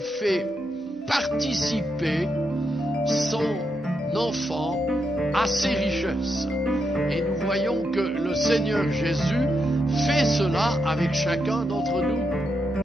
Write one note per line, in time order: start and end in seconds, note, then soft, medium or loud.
0.00 0.17 B4 soft
0.27 0.39 G3 medium
0.27 0.47 D5 medium
0.43 0.62 E4 soft
0.57 0.77 C4 soft
0.87 1.06 D4 soft
1.02 1.21 E5 soft
1.16 4.58 D2 medium
1.16 1.36 D5 medium
1.31 1.43 A3 medium
1.31 1.51 D4 medium
1.45 1.65 E5 medium
1.61 1.72 D3 medium
1.76 1.95 C5 soft
2.06 2.17 F3 medium
2.06 2.25 E5 medium
2.20 2.40 D5 medium
2.35 2.55 E4 medium
2.50 2.70 C4 medium
2.79 2.99 D4 medium
2.79 2.99 F5 medium
2.94 3.14 D5 medium
3.09 3.21 A3 medium
3.09 3.29 D4 medium
3.25 3.44 E5 medium
3.39 3.51 D3 medium
3.54 3.74 C5 medium
3.84 3.95 F3 medium
3.84 4.03 E5 medium
3.99 4.18 D5 medium
4.13 4.33 E4 medium
4.28 4.48 C4 medium
4.58 4.78 D4 soft
4.58 4.77 F5 medium
4.72 8.13 C2 medium
4.72 4.92 C5 medium
4.88 4.99 B3 medium
4.88 5.07 D4 medium
5.03 5.22 D5 medium
5.18 5.29 D3 medium
5.32 5.52 B4 medium
5.62 5.74 G3 medium
5.62 5.81 D5 medium
5.76 5.96 C5 medium
5.91 6.11 E4 medium
6.06 6.26 C4 medium
6.35 6.56 D4 medium
6.35 6.55 E5 medium
6.50 6.70 C5 medium
6.66 6.77 B3 medium
6.66 6.85 D4 medium
6.81 7.00 D5 medium
6.95 7.07 D3 medium
7.11 7.30 B4 medium
7.41 7.52 G3 medium
7.41 7.60 D5 medium
7.55 7.74 C5 medium
7.70 7.89 E4 medium
7.85 8.04 C4 medium
8.15 8.34 D4 medium
8.15 8.34 E5 medium
8.29 11.70 D2 medium
8.29 8.49 D5 medium
8.44 8.55 A3 medium
8.44 8.64 D4 medium
8.59 8.78 E5 medium
8.74 8.85 D3 medium
8.90 9.09 C5 medium
9.19 9.30 F3 medium
9.19 9.38 E5 medium
9.34 9.53 D5 medium
9.48 9.68 E4 medium
9.64 9.83 C4 medium
9.93 10.12 D4 medium
9.93 10.12 F5 medium
10.07 10.27 D5 medium
10.23 10.34 A3 medium
10.23 10.42 D4 medium
10.37 10.57 E5 medium
10.53 10.64 D3 medium
10.68 10.87 C5 medium
10.97 11.08 F3 medium
10.97 11.16 E5 medium
11.12 11.31 D5 medium
11.26 11.46 E4 medium
11.41 11.60 C4 medium
11.71 11.90 D4 medium
11.71 11.91 F5 medium
11.86 12.82 C2 medium
11.86 12.05 C5 medium
12.01 12.12 B3 medium
12.01 12.20 D4 medium
12.16 12.35 D5 medium
12.31 12.42 D3 medium
12.46 12.65 B4 medium
12.75 12.82 G3 medium
12.75 12.82 D5 medium